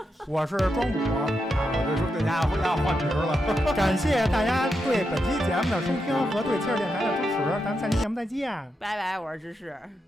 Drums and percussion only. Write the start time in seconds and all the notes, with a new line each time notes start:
0.59 kick
1.51 kick
2.42 kick
3.34 kick
3.57 kick
4.26 kick
4.72 snare
5.17 kick
5.63 snare
7.92 kick, crash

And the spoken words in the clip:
我是庄主啊，我就说跟家要换名了。感谢大家对本期节目的收听和对切尔电台的支持，咱们下期节目再见，拜拜，我是芝士。